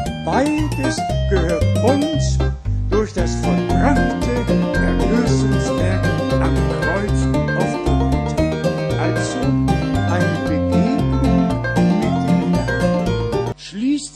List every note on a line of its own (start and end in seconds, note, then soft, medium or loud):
0.05 0.37 D#2 medium
0.05 0.43 G5 medium
0.32 0.38 D#4 medium
0.32 0.38 G4 medium
0.46 0.58 A5 medium
0.58 0.90 A#1 medium
0.58 0.71 A#5 loud
0.72 0.83 A5 loud
0.83 0.90 D#4 medium
0.83 0.90 G4 medium
0.83 0.97 G5 medium
0.97 1.09 F5 loud
1.09 1.41 C2 medium
1.09 1.47 D#5 medium
1.36 1.42 C4 medium
1.36 1.42 G4 medium
1.49 1.61 D5 loud
1.61 1.93 G2 medium
1.61 1.75 C5 medium
1.75 1.87 D#5 loud
1.87 1.94 C4 medium
1.87 1.94 G4 medium
1.87 2.01 G5 loud
2.02 2.26 D#5 medium
2.13 2.45 C2 loud
2.40 2.46 C4 medium
2.40 2.46 G4 medium
2.65 2.97 G1 medium
2.92 2.98 C4 medium
2.92 2.98 G4 medium
3.17 3.50 A#1 medium
3.17 3.68 A#2 medium
3.17 3.55 A#3 medium
3.43 3.57 F3 medium
3.43 3.57 A#3 loud
3.43 3.57 D4 medium
3.43 3.81 F4 medium
3.43 3.56 F4 medium
3.43 3.68 G5 loud
3.58 3.93 A#3 medium
3.58 3.70 D4 soft
3.58 3.69 F4 medium
3.69 4.02 F1 medium
3.69 4.19 F2 medium
3.69 4.07 A#4 medium
3.69 4.18 F5 loud
3.84 4.19 D4 medium
3.95 4.09 F3 medium
3.95 4.09 A#3 medium
3.95 4.10 D4 medium
3.95 4.08 F4 medium
3.95 4.33 C5 medium
4.09 4.22 D4 soft
4.09 4.21 F4 medium
4.09 4.35 A#4 medium
4.21 4.54 A#1 medium
4.21 4.71 A#2 medium
4.21 4.59 D4 medium
4.21 4.35 D5 loud
4.36 4.71 A#4 medium
4.36 4.48 A#4 medium
4.47 4.61 F3 medium
4.47 4.85 A#3 medium
4.47 4.61 A#3 medium
4.47 4.62 D4 medium
4.47 4.61 F4 medium
4.47 4.73 C5 medium
4.62 4.98 D4 medium
4.62 4.74 D4 soft
4.62 4.73 F4 medium
4.73 5.06 F1 medium
4.73 5.24 F2 medium
4.73 4.99 A#4 medium
4.73 5.11 C5 medium
4.88 5.24 F4 medium
4.99 5.25 F3 medium
4.99 5.25 A#3 medium
4.99 5.25 D4 medium
4.99 5.26 F4 medium
4.99 5.16 G4 medium
4.99 5.26 A#4 medium
5.14 5.25 D4 medium
5.14 5.29 A4 medium
5.26 5.58 C2 medium
5.26 5.76 C3 medium
5.26 5.63 C4 medium
5.26 5.53 G4 medium
5.40 5.50 G4 medium
5.52 5.65 D#3 medium
5.52 5.66 G3 medium
5.52 5.66 C4 medium
5.52 5.76 G4 medium
5.52 5.64 G4 loud
5.65 5.90 C4 medium
5.65 5.78 C4 soft
5.65 5.77 G4 medium
5.65 5.78 C5 medium
5.78 6.10 G1 medium
5.78 6.27 G2 medium
5.78 6.15 G4 medium
5.78 6.03 D#5 loud
5.92 6.27 C4 medium
6.03 6.17 D#3 medium
6.03 6.17 G3 medium
6.03 6.18 C4 medium
6.03 6.17 G4 loud
6.03 6.41 C5 medium
6.03 6.18 D5 loud
6.17 6.30 C4 medium
6.17 6.43 G4 medium
6.17 6.30 G4 medium
6.17 6.29 C5 medium
6.29 6.62 C2 medium
6.29 6.80 C3 loud
6.29 6.67 C4 medium
6.29 6.36 C5 loud
6.44 6.80 G4 medium
6.44 6.56 A#4 medium
6.56 6.81 D#3 medium
6.56 6.93 G3 medium
6.56 6.81 G3 medium
6.56 6.81 C4 medium
6.56 6.82 G4 loud
6.56 6.70 A4 medium
6.70 7.06 C4 medium
6.70 6.82 A#4 medium
6.82 7.04 A#1 medium
6.82 7.07 A#2 medium
6.82 6.96 A4 medium
6.82 7.19 C5 medium
6.96 7.06 G4 medium
6.96 7.22 G4 medium
7.07 7.30 C2 medium
7.07 7.33 C3 medium
7.07 7.34 G4 medium
7.22 7.33 C4 medium
7.34 7.66 D2 medium
7.34 7.59 D3 medium
7.34 7.71 D4 medium
7.48 7.84 C5 medium
7.60 7.73 D3 medium
7.60 7.74 A#3 medium
7.60 7.74 D4 medium
7.60 7.73 F4 loud
7.60 7.97 A#4 medium
7.60 7.86 G5 loud
7.74 8.10 D4 medium
7.74 7.87 D4 medium
7.74 7.86 F4 medium
7.86 8.08 C2 medium
7.86 8.11 C3 medium
7.86 8.23 F4 medium
7.86 8.37 F5 medium
8.00 8.25 A#4 medium
8.12 8.34 D2 medium
8.12 8.37 D3 medium
8.12 8.37 D4 medium
8.26 8.38 A#4 medium
8.37 8.70 D#2 loud
8.37 8.88 D#3 medium
8.37 8.75 D#4 medium
8.37 8.51 D#5 loud
8.52 8.63 G4 medium
8.52 8.63 A#4 medium
8.64 8.78 G3 medium
8.64 8.78 A#3 medium
8.64 8.78 D#4 medium
8.64 8.88 G4 medium
8.64 8.77 G4 loud
8.64 8.90 C5 medium
8.78 9.02 D#4 medium
8.78 8.91 D#4 soft
8.78 8.90 G4 medium
8.89 9.22 A#1 medium
8.89 9.40 A#2 medium
8.89 9.27 G4 medium
8.89 9.27 A#4 medium
9.03 9.39 D#4 medium
9.16 9.41 G3 medium
9.16 9.41 A#3 medium
9.16 9.42 D#4 medium
9.16 9.42 G4 medium
9.16 9.42 C5 medium
9.30 9.42 G4 medium
9.42 9.74 C2 medium
9.42 9.92 C3 medium
9.42 9.79 C4 medium
9.68 9.93 D#3 medium
9.68 9.94 G3 medium
9.68 9.94 C4 medium
9.68 9.92 G4 medium
9.68 9.94 G4 loud
9.68 9.95 G5 loud
9.82 10.06 C4 medium
9.94 10.26 G2 medium
9.94 10.44 G2 medium
9.94 10.31 G4 medium
9.94 10.09 F5 loud
10.07 10.43 C4 medium
10.07 10.20 D#5 loud
10.20 10.34 D#3 medium
10.20 10.34 G3 medium
10.20 10.34 C4 medium
10.20 10.33 G4 medium
10.20 10.46 C5 medium
10.20 10.33 D5 loud
10.34 10.47 C4 soft
10.34 10.46 G4 medium
10.34 11.35 C5 medium
10.46 10.78 F2 medium
10.46 10.96 F2 medium
10.46 10.83 C4 medium
10.72 10.97 F3 medium
10.72 10.97 A3 medium
10.72 10.98 C4 medium
10.72 10.98 F4 medium
10.72 11.09 A4 medium
10.86 11.22 C4 medium
10.98 11.30 C2 medium
10.98 11.48 C3 medium
10.98 12.01 F4 medium
11.12 11.37 A4 medium
11.24 11.49 F3 medium
11.24 11.49 A3 medium
11.24 11.49 C4 medium
11.24 11.50 C4 medium
11.24 11.50 F4 loud
11.38 11.50 A4 medium
11.50 11.82 A#1 medium
11.50 12.00 A#2 medium
11.50 11.87 D4 medium
11.64 12.00 C5 medium
11.76 11.89 F3 medium
11.76 11.90 A#3 medium
11.76 11.90 D4 medium
11.76 11.89 F4 medium
11.76 12.13 A#4 medium
11.76 12.01 G5 loud
11.90 12.26 D4 medium
11.90 12.03 D4 medium
11.90 12.02 F4 medium
12.02 12.34 F1 medium
12.02 12.52 F2 medium
12.02 12.39 F4 medium
12.02 12.55 F5 loud
12.16 12.40 A#4 medium
12.28 12.41 F3 medium
12.28 12.42 A#3 medium
12.28 12.52 D4 medium
12.28 12.42 D4 loud
12.28 12.41 F4 loud
12.41 12.55 D4 soft
12.41 12.54 F4 medium
12.41 12.77 A#4 medium
12.53 12.86 A#1 medium
12.53 13.04 A#2 medium
12.53 12.91 D4 medium
12.53 12.68 D5 loud
12.68 12.81 A#4 medium
12.68 13.04 C5 medium
12.80 13.05 F3 medium
12.80 13.05 A#3 medium
12.80 13.06 D4 loud
12.80 13.06 F4 medium
12.80 13.17 A#4 medium
12.80 12.99 C5 medium
12.94 13.30 D4 medium
12.99 13.06 A4 medium
13.05 13.28 A1 medium
13.05 13.31 A2 medium
13.05 13.43 F4 medium
13.05 13.30 A#4 medium
13.20 13.45 A#4 medium
13.32 13.52 A#1 medium
13.32 13.52 A#2 medium
13.32 13.52 D4 medium
13.32 13.46 G4 medium
13.46 13.52 A4 medium
13.46 13.52 A#4 medium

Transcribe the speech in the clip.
Beides gehört uns durch das vollbrachte Erlösungswerk am Kreuz auf Golgatha. Also eine Begegnung mit dem Herrn schließt